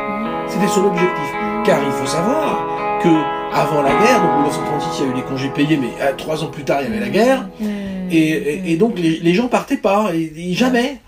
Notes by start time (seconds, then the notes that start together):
Already playing: C#3 G#3 G#4
0.25 E3
0.61 G#3
0.97 E4
1.33 G#3
1.70 C#3
2.06 G#3
2.42 E3
2.78 G#3
3.15 E4
3.51 G#3
3.86 E2 B2 D#3 G#3 B3
3.90 G#4